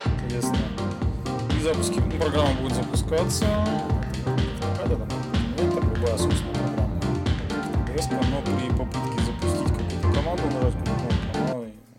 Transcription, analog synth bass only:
X:1
M:4/4
L:1/16
Q:"Swing 16ths" 1/4=125
K:Cdor
V:1 name="Analog synth bass" clef=bass
C,,3 C, z2 G,, z C,, z C, B,, B,, z F,, z | F,,3 F,,, z2 C,, z2 F,, C,, F,, F,, F,,, D, z | C,,3 C, z2 G,, z C,, z C, B,, B,, z F,, z | F,,3 F,,, z2 C,, z2 F,, C,, F,, F,, F,,, D, z |
C,,3 C, z2 G,, z C,, z C, B,, B,, z F,, z | F,,3 F,,, z2 C,, z2 F,, C,, F,, F,, F,,, D, z |]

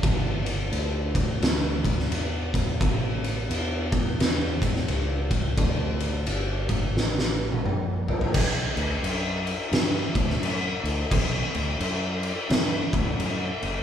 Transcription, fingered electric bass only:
X:1
M:4/4
L:1/8
Q:"Swing" 1/4=87
K:Bm
V:1 name="Fingered electric bass" clef=bass
G,,,2 D,,2 D,,2 E,,2 | A,,,2 E,,2 E,,2 C,,2 | D,,2 G,,,2 A,,,2 ^A,,,2 | B,,, D,, F,,2 G,, D,, F,, D,, |
B,,, D,, F,,2 G,, D,, F,, F,,, |]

